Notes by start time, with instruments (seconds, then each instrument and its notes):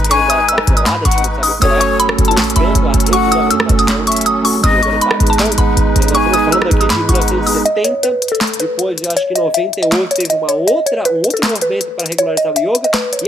Already playing: 808-style bass G#1, accordion G#3 D#4 B4
0.04 closed hi-hat
0.11 flute G#5, synth pluck C#6, closed hi-hat
0.30 synth pluck D#6, closed hi-hat
0.48 synth pluck E6, closed hi-hat
0.58 cross-stick
0.67 808-style bass G#1, closed hi-hat
0.77 synth pluck D#6, closed hi-hat
0.86 808-style bass G#2, synth pluck B5, snare, clap, closed hi-hat
1.05 808-style bass G#1, flute F#5, synth pluck C#6, closed hi-hat
1.11 closed hi-hat
1.18 closed hi-hat
1.24 closed hi-hat
1.43 synth pluck D#6, open hi-hat
1.60 808-style bass F#1, accordion F#3 C#4 A4, tine electric piano A3 C#4 F#4, flute C#5, synth pluck D#6, closed hi-hat
1.64 tine electric piano A4
1.80 synth pluck C#6, closed hi-hat
2.00 synth pluck B5, closed hi-hat
2.09 cross-stick
2.16 808-style bass F#1, tine electric piano A3 C#4 F#4, closed hi-hat
2.21 tine electric piano A4
2.25 synth pluck A5, closed hi-hat
2.31 closed hi-hat
2.37 808-style bass A1, snare, clap, closed hi-hat
2.44 closed hi-hat
2.50 tine electric piano A3, closed hi-hat
2.55 808-style bass F#1, tine electric piano C#4 F#4 A4, flute E5, synth pluck B5, closed hi-hat
2.75 808-style bass F#1, closed hi-hat
2.94 808-style bass F#1, closed hi-hat
3.00 closed hi-hat
3.06 tine electric piano A3, closed hi-hat
3.12 tine electric piano C#4 F#4 A4, flute F#5, synth pluck C#6, closed hi-hat
3.32 synth pluck D#6, closed hi-hat
3.50 808-style bass F#2, synth pluck E6, closed hi-hat
3.60 cross-stick
3.67 808-style bass F#1, tine electric piano A3 C#4 F#4, closed hi-hat
3.72 tine electric piano A4
3.79 synth pluck D#6, closed hi-hat
3.88 snare, clap, closed hi-hat
4.07 flute E5, synth pluck C#6, closed hi-hat
4.12 closed hi-hat
4.16 closed hi-hat
4.21 closed hi-hat
4.26 synth pluck D#6, closed hi-hat
4.42 tine electric piano A3 C#4 F#4, synth pluck C#6, open hi-hat
4.47 tine electric piano A4
4.61 808-style bass G#1, tine electric piano G#3 B3 D#4, accordion G#3 D#4 B4, flute D#5, synth pluck D#6, closed hi-hat
4.66 tine electric piano G#4
4.82 synth pluck C#6, closed hi-hat
5.01 synth pluck B5, closed hi-hat
5.11 cross-stick
5.18 808-style bass G#1, tine electric piano G#3 B3 D#4, closed hi-hat
5.23 tine electric piano G#4
5.27 synth pluck A5, closed hi-hat
5.33 closed hi-hat
5.39 snare, clap, closed hi-hat
5.45 closed hi-hat
5.52 tine electric piano G#3, closed hi-hat
5.57 808-style bass G#1, tine electric piano B3 D#4 G#4, flute F#5, synth pluck B5, closed hi-hat
5.77 808-style bass G#1, closed hi-hat
5.96 808-style bass G#1, closed hi-hat
6.02 closed hi-hat
6.08 tine electric piano G#3, closed hi-hat
6.14 tine electric piano B3 D#4 G#4, flute G#5, synth pluck C#6, closed hi-hat
6.33 synth pluck D#6, closed hi-hat
6.52 synth pluck E6, closed hi-hat
6.62 cross-stick
6.69 808-style bass G#1, tine electric piano G#3 B3 D#4, closed hi-hat
6.73 tine electric piano G#4
6.80 synth pluck D#6, closed hi-hat
6.90 808-style bass G#2, synth pluck B5, snare, clap, closed hi-hat
7.09 808-style bass G#1, flute F#5, synth pluck C#6, closed hi-hat
7.15 closed hi-hat
7.22 closed hi-hat
7.28 closed hi-hat
7.44 tine electric piano G#3 B3 D#4, synth pluck D#6, open hi-hat
7.49 tine electric piano G#4
7.65 synth pluck D#5, closed hi-hat
7.84 synth pluck C#5, closed hi-hat
8.03 synth pluck B4, closed hi-hat
8.22 closed hi-hat
8.28 synth pluck A4, closed hi-hat
8.35 closed hi-hat
8.41 snare, clap, closed hi-hat
8.47 closed hi-hat
8.54 closed hi-hat
8.60 synth pluck B4, closed hi-hat
8.79 closed hi-hat
8.98 closed hi-hat
9.04 closed hi-hat
9.10 closed hi-hat
9.16 synth pluck C#5, closed hi-hat
9.35 synth pluck D#5, closed hi-hat
9.54 synth pluck E5, closed hi-hat
9.73 closed hi-hat
9.82 synth pluck D#5, closed hi-hat
9.92 snare, clap, closed hi-hat
10.11 synth pluck C#5, closed hi-hat
10.16 closed hi-hat
10.20 closed hi-hat
10.25 closed hi-hat
10.30 synth pluck D#5, closed hi-hat
10.48 synth pluck C#5, closed hi-hat
10.67 synth pluck D#5, closed hi-hat
10.86 synth pluck C#5, closed hi-hat
11.05 synth pluck B4, closed hi-hat
11.24 closed hi-hat
11.30 synth pluck A4, closed hi-hat
11.37 closed hi-hat
11.43 snare, clap, closed hi-hat
11.49 closed hi-hat
11.55 closed hi-hat
11.61 synth pluck B4, closed hi-hat
11.81 closed hi-hat
11.99 closed hi-hat
12.06 closed hi-hat
12.12 closed hi-hat
12.18 synth pluck C#5, closed hi-hat
12.37 synth pluck D#5, closed hi-hat
12.56 synth pluck E5, closed hi-hat
12.75 closed hi-hat
12.84 synth pluck D#5, closed hi-hat
12.94 synth pluck B4, snare, clap, closed hi-hat
13.13 synth pluck C#5, closed hi-hat
13.19 closed hi-hat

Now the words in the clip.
que ainda está velada, a gente não sabe qual é, buscando a regulamentação do yoga no país. Então, é, nós estamos falando aqui de 1970, depois eu acho que em 98 teve uma outra, um outro movimento para regularizar o yoga, e